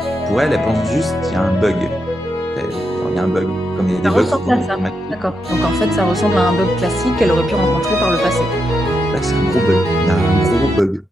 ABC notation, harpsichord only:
X:1
M:4/4
L:1/8
Q:1/4=89
K:B
V:1 name="Harpsichord"
[G,EG]8 | [B,DF]4 [A,CF]4 | [B,DF]4 [G,CE]4 | [EF]8 |]
V:2 name="Harpsichord" clef=bass
E,,8 | F,,6- F,, z | B,, G,, F,, A,, B,, D, C, B,, | A,, B,, D, C, F, E, D, C, |]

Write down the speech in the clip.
Pour elle, elle pense juste qu'il y a un bug. Genre, il y a un bug, comme il y a des bugs. D'accord. Donc, en fait, ça ressemble à un bug classique qu'elle aurait pu rencontrer par le passé. Là, c'est un gros bug. Il y a un gros bug.